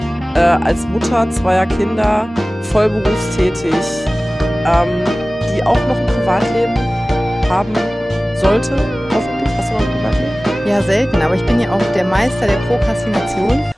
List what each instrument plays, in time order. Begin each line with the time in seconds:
Already playing: analog synth pad A#2 F3 G3 F4, lead electric guitar A#3, upright piano D#4 F4 G4 A4 A#4
0.01 fingered electric bass D2, closed hi-hat
0.21 lead electric guitar C4
0.35 fingered electric bass D#2, upright piano D#3 D#4 F4 F#4 A#4, analog synth pad A#3, lead electric guitar A#3, kick, closed hi-hat
0.42 upright piano G4
0.69 kick, closed hi-hat
0.88 fingered electric bass D#2
1.02 upright piano D#4 F4 G4 A#4, snare, clap, closed hi-hat
1.36 fingered electric bass F2, kick, closed hi-hat
1.70 upright piano D#4 F4 G4 A#4, kick, closed hi-hat
2.04 kick, closed hi-hat
2.37 fingered electric bass G2, upright piano D#4 F4 G4 A#4, lead electric guitar C5, snare, clap, closed hi-hat
2.71 fingered electric bass A1, kick, closed hi-hat
3.05 fingered electric bass A#1, upright piano A#2 A#3 D#4 G4 A#4 D#5, analog synth pad D#3 G3 A#3 D#4 G4, lead electric guitar A#4, kick, crash
3.39 upright piano A#3 D#4 G4 A#4 D#5, kick, hi-hat pedal, open hi-hat
3.72 upright piano A#3 D#4 G4 A#4 G5, lead electric guitar D5, snare, clap, hi-hat pedal, open hi-hat
4.06 fingered electric bass A#1, lead electric guitar D#5, kick, hi-hat pedal, open hi-hat
4.40 fingered electric bass A#1, upright piano A#3 D#4 G4 A#4 D#5, kick, hi-hat pedal, open hi-hat
4.73 kick, hi-hat pedal, open hi-hat
5.06 upright piano A#3 D#4 G4 A#4 D#5, lead electric guitar D#5, snare, clap, hi-hat pedal, open hi-hat
5.41 fingered electric bass A1, hi-hat pedal, open hi-hat
5.74 fingered electric bass A#1, upright piano A#2 A#3 D4 F4 A#4 D5, analog synth pad D3 F3 F4, lead electric guitar D5, kick, hi-hat pedal, open hi-hat
6.08 upright piano A#3 D4 F4 A#4 C5, kick, hi-hat pedal, open hi-hat
6.41 upright piano A#3 D4 F4 A#4 D5, lead electric guitar F5, snare, clap, hi-hat pedal, open hi-hat
6.76 fingered electric bass A#1, lead electric guitar G5, kick, hi-hat pedal, open hi-hat
7.09 fingered electric bass A#1, upright piano A#3 D4 F4 A#4 D5, kick, hi-hat pedal, open hi-hat
7.43 lead electric guitar D#5, kick, hi-hat pedal, open hi-hat
7.76 upright piano A#3 D4 F4 A#4 F5, lead electric guitar D5, snare, clap, hi-hat pedal, open hi-hat
8.10 fingered electric bass A1, hi-hat pedal, open hi-hat
8.44 fingered electric bass A#1, upright piano A#2 C4 D#4 G4 C5 D#5, analog synth pad C3 D#3 G3 D#4 G4, lead electric guitar C5, kick, hi-hat pedal, open hi-hat
8.78 upright piano C4 D#4 G4 C5 D5, kick, hi-hat pedal, open hi-hat
8.98 lead electric guitar A#4
9.11 upright piano C4 D#4 G4 C5 D#5, lead electric guitar F5, snare, clap, hi-hat pedal, open hi-hat
9.45 fingered electric bass A#1, kick, hi-hat pedal, open hi-hat
9.79 fingered electric bass A#1, upright piano C4 D#4 G4 C5 D#5, lead electric guitar D#5, kick, hi-hat pedal, open hi-hat
10.12 kick, hi-hat pedal, open hi-hat
10.46 upright piano C4 D#4 G4 C5 D#5, lead electric guitar C5, snare, clap, hi-hat pedal, open hi-hat
10.66 snare
10.80 fingered electric bass A1, hi-hat pedal, open hi-hat
11.14 fingered electric bass A#1, upright piano A#2 D4 F4 G#4 A#4 D5, analog synth pad D3 F3 G#3 A#3 F4, lead electric guitar A#4, kick, hi-hat pedal, open hi-hat
11.47 upright piano D4 F4 G#4 A#4 D5, lead electric guitar D5, kick, hi-hat pedal, open hi-hat
11.80 upright piano D4 F4 G#4 A#4 D5, snare, clap, hi-hat pedal, open hi-hat
12.15 fingered electric bass A#1, lead electric guitar D5, kick, hi-hat pedal, open hi-hat
12.48 fingered electric bass A#1, upright piano D4 F4 G#4 A#4 C#5, lead electric guitar D5, kick, hi-hat pedal, open hi-hat
12.55 upright piano D5
12.82 kick, hi-hat pedal, open hi-hat
13.15 upright piano D4 F4 G#4 A#4 F5, lead electric guitar G5, snare, clap, hi-hat pedal, open hi-hat
13.35 snare
13.49 fingered electric bass G#1, lead electric guitar F5, kick, hi-hat pedal, open hi-hat